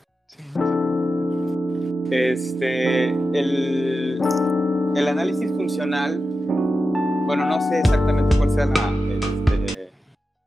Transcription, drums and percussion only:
7.85 kick, closed hi-hat
8.31 kick, closed hi-hat
8.76 cross-stick, closed hi-hat
9.22 cross-stick, closed hi-hat
9.47 kick, cross-stick
9.68 closed hi-hat

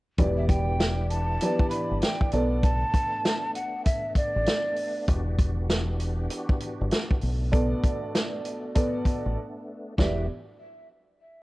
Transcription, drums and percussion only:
0.18 kick, closed hi-hat
0.49 kick, closed hi-hat
0.80 snare, closed hi-hat
1.10 closed hi-hat
1.41 closed hi-hat
1.59 kick
1.71 closed hi-hat
2.02 snare, closed hi-hat
2.21 kick
2.32 closed hi-hat
2.63 kick, closed hi-hat
2.94 kick, closed hi-hat
3.25 snare, closed hi-hat
3.55 closed hi-hat
3.86 kick, closed hi-hat
4.15 kick, closed hi-hat
4.46 snare, closed hi-hat
4.76 open hi-hat
5.08 kick, closed hi-hat
5.39 kick, closed hi-hat
5.70 snare, closed hi-hat
6.00 closed hi-hat
6.30 closed hi-hat
6.49 kick
6.60 closed hi-hat
6.91 snare, closed hi-hat
7.11 kick
7.21 open hi-hat
7.53 kick, closed hi-hat
7.84 kick, closed hi-hat
8.15 snare, closed hi-hat
8.45 closed hi-hat
8.75 kick, closed hi-hat
9.05 kick, closed hi-hat
9.98 kick, snare

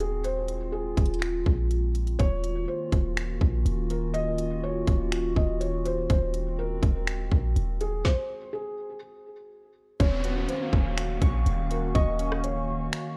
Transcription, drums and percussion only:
0.00 closed hi-hat
0.24 closed hi-hat
0.48 closed hi-hat
0.97 kick, closed hi-hat
1.06 closed hi-hat
1.14 closed hi-hat
1.22 finger snap, closed hi-hat
1.46 kick
1.71 closed hi-hat
1.95 closed hi-hat
2.07 closed hi-hat
2.19 kick, closed hi-hat
2.44 closed hi-hat
2.92 kick, closed hi-hat
3.17 finger snap, closed hi-hat
3.41 kick
3.66 closed hi-hat
3.90 closed hi-hat
4.15 closed hi-hat
4.39 closed hi-hat
4.87 kick, closed hi-hat
5.12 finger snap, closed hi-hat
5.36 kick
5.61 closed hi-hat
5.85 closed hi-hat
6.10 kick, closed hi-hat
6.34 closed hi-hat
6.83 kick, closed hi-hat
7.07 finger snap, closed hi-hat
7.31 kick
7.56 closed hi-hat
7.80 closed hi-hat
8.05 kick, snare
10.00 kick, closed hi-hat
10.24 closed hi-hat
10.49 closed hi-hat
10.73 kick
10.98 finger snap, closed hi-hat
11.22 kick, closed hi-hat
11.46 closed hi-hat
11.71 closed hi-hat
11.95 kick, closed hi-hat
12.19 closed hi-hat
12.32 cross-stick
12.44 closed hi-hat
12.93 finger snap, closed hi-hat

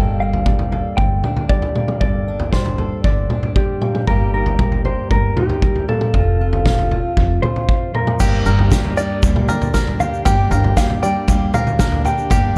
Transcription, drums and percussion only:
0.33 floor tom
0.46 kick, mid tom
0.59 floor tom
0.72 floor tom
0.98 kick, floor tom
1.24 floor tom, mid tom
1.37 floor tom
1.49 kick
1.62 floor tom
1.76 mid tom
1.88 mid tom
2.01 kick, floor tom
2.40 floor tom
2.52 kick, snare, floor tom, mid tom
2.66 floor tom
2.78 floor tom
3.04 kick, floor tom
3.30 floor tom, mid tom
3.43 floor tom
3.56 kick
3.82 mid tom
3.95 mid tom
4.07 kick, floor tom
4.46 floor tom
4.59 kick, mid tom
4.72 floor tom
4.85 floor tom
5.11 kick, floor tom
5.37 floor tom, mid tom
5.49 floor tom
5.62 kick
5.75 floor tom
5.89 mid tom
6.01 mid tom
6.14 kick, floor tom
6.53 floor tom
6.66 kick, snare, floor tom, mid tom
6.79 floor tom
6.91 floor tom
7.17 kick, floor tom
7.43 floor tom, mid tom
7.56 floor tom
7.69 kick
7.95 mid tom
8.07 mid tom
8.20 kick, floor tom, crash, shaker
8.46 shaker
8.59 floor tom
8.72 kick, snare, floor tom, shaker
8.84 floor tom
8.97 shaker
9.23 kick, floor tom, shaker
9.36 mid tom
9.48 floor tom, mid tom, shaker
9.62 floor tom, shaker
9.74 kick, snare, mid tom, shaker
9.87 floor tom
10.00 floor tom, shaker
10.14 shaker
10.26 kick, floor tom, shaker
10.51 floor tom, shaker
10.64 floor tom
10.77 kick, snare, floor tom, shaker
10.90 floor tom
11.03 shaker
11.28 kick, floor tom, shaker
11.54 floor tom, mid tom, shaker
11.67 floor tom, shaker
11.79 kick, snare, mid tom, shaker
11.92 floor tom
12.05 floor tom, shaker
12.18 shaker
12.30 kick, floor tom, shaker

